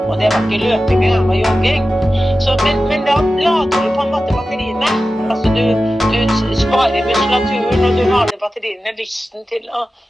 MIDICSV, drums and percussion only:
0, 0, Header, 1, 2, 480
1, 0, Start_track
1, 0, Key_signature, 3, "minor"
1, 0, Tempo, 569801
1, 744, Time_signature, 4, 2, 24, 8
1, 6998, End_track
2, 0, Start_track
2, 0, Title_t, "Drums"
2, 263, Note_on_c, 9, 39, 102
2, 347, Note_off_c, 9, 39, 0
2, 742, Note_on_c, 9, 36, 107
2, 827, Note_off_c, 9, 36, 0
2, 1221, Note_on_c, 9, 39, 100
2, 1306, Note_off_c, 9, 39, 0
2, 1703, Note_on_c, 9, 36, 92
2, 1787, Note_off_c, 9, 36, 0
2, 2184, Note_on_c, 9, 39, 107
2, 2268, Note_off_c, 9, 39, 0
2, 2664, Note_on_c, 9, 36, 111
2, 2748, Note_off_c, 9, 36, 0
2, 3139, Note_on_c, 9, 39, 100
2, 3223, Note_off_c, 9, 39, 0
2, 3624, Note_on_c, 9, 36, 97
2, 3709, Note_off_c, 9, 36, 0
2, 4105, Note_on_c, 9, 39, 111
2, 4189, Note_off_c, 9, 39, 0
2, 4584, Note_on_c, 9, 36, 113
2, 4668, Note_off_c, 9, 36, 0
2, 5061, Note_on_c, 9, 39, 96
2, 5145, Note_off_c, 9, 39, 0
2, 5300, Note_on_c, 9, 39, 86
2, 5385, Note_off_c, 9, 39, 0
2, 5542, Note_on_c, 9, 36, 87
2, 5627, Note_off_c, 9, 36, 0
2, 6023, Note_on_c, 9, 39, 109
2, 6107, Note_off_c, 9, 39, 0
2, 6503, Note_on_c, 9, 36, 105
2, 6504, Note_on_c, 9, 49, 92
2, 6587, Note_off_c, 9, 36, 0
2, 6588, Note_off_c, 9, 49, 0
2, 6998, End_track
0, 0, End_of_file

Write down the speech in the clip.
Og det var ikke løping engang, det var jogging. Så, men, men da lader du på en måte batteriene. Ja. Altså du, du sparer muskulaturen, og du lader batteriene lysten til å,